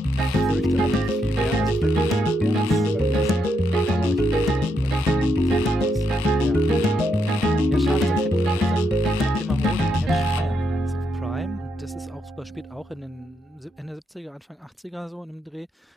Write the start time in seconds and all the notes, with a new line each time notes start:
Already playing: C5
0.04 C2, long guiro
0.19 C4 D#4 G#4, high conga
0.34 G1 C4 D#4 F4 G#4, high conga, low conga, short guiro
0.49 C4 D#4 A#4, short guiro
0.63 F1 C4 F4, high conga, long guiro
0.78 C4 F4 G#4, high conga
0.93 G#1 C4 F4 G4, high conga, short guiro
1.08 G#4 C5, high conga, short guiro
1.23 G#1, long guiro
1.37 C4 F4 G4 G#4 A#4, high conga
1.52 G#1 C4 F4 G#4, high conga, short guiro
1.67 F4 G#4, short guiro
1.82 D#2 D#4 G#4, high conga, long guiro
1.96 A#3 D#4 G4 G#4 A#4, high conga
2.10 G#2 A#3 D#4 G#4, high conga, short guiro
2.26 F4 G#4, low conga, short guiro
2.40 G#2 A#3 D#4, long guiro
2.55 A#3 D#4 G#4, high conga
2.70 G#2 A#3 D#4 G#4, high conga, low conga, short guiro
2.85 G4 A#4, short guiro
2.99 C#2 G#4 C5, high conga, long guiro
3.14 C#4 F4 G#4 C5, high conga
3.29 F2 C#4 F4 G#4, high conga, short guiro
3.44 G4 A#4, high conga, short guiro
3.58 F2, long guiro
3.73 C#4 F4 G#4, high conga
3.88 F2 C#4 F4 G#4, high conga, short guiro
4.03 C#4 F4, short guiro
4.18 G#1 D#4 G#4, high conga, long guiro
4.32 C4 D#4 G4 G#4 A#4
4.47 C2 C4 D#4 G#4, high conga, short guiro
4.62 high conga, low conga, short guiro
4.76 C2, long guiro
4.91 C4 D#4 G#4, high conga
5.06 C2 C4 D#4 G#4, high conga, low conga, short guiro
5.21 C4 D#4, short guiro
5.36 F1 C4 F4, high conga, long guiro
5.50 C4 F4 G#4, high conga
5.65 G#1 C4 F4 G#4, high conga, short guiro
5.81 G#4 C5, high conga, short guiro
5.95 G#1, long guiro
6.10 C4 F4 G#4, high conga
6.25 C#2 C4 F4 G#4, high conga, short guiro
6.40 C#4 F4, short guiro
6.54 D#2 D#4 G#4, high conga, long guiro
6.69 A#3 D#4 G4 G#4 A#4, high conga
6.84 G#2 A#3 D#4 G#4, high conga, short guiro
6.99 C5 D#5, high conga, low conga, short guiro
7.13 G#2, long guiro
7.28 A#3 D#4 G#4, high conga
7.42 D#2 A#3 D#4 G#4, high conga, low conga, short guiro
7.58 C4 D#4, short guiro
7.72 C#2 C#4 F4, high conga, long guiro
7.87 C#4 F4 G#4
8.01 F2 C#4 F4 G#4, high conga, short guiro
8.16 G#4 C5, high conga, short guiro
8.31 F2 F4 A#4, long guiro
8.46 C#4 F4 G#4, high conga
8.61 F2 C#4 F4 G#4, high conga, short guiro
8.76 F4 G#4, short guiro
8.91 G#1 G#4 C5, high conga, long guiro
9.05 C4 D#4 G#4, high conga
9.20 C2 C4 D#4 G#4, high conga, short guiro
9.35 high conga, short guiro
9.50 C2, high conga, long guiro
9.64 G#1 C4 D#4 G#4, high conga
9.79 G1 C4 D#4 G#4, low conga, short guiro
9.94 F1, low conga, short guiro
10.07 F1 C4 F4 F5, low conga, long guiro
10.11 G#4